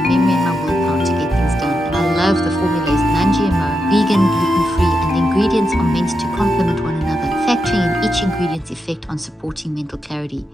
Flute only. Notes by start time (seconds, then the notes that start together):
0.07 A#5
0.67 A5
1.30 G5
1.93 F5
2.55 A#5
2.87 A5
3.52 A5
4.15 C6
4.78 A5
5.10 G5
5.43 A5
5.74 A#5
6.38 A5
7.02 G5
7.65 F5
8.28 G5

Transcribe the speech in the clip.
memory, and my willpower to get things done. And I love the formula is non GMO, vegan, gluten free, and the ingredients are meant to complement one another, factoring in each ingredient's effect on supporting mental clarity.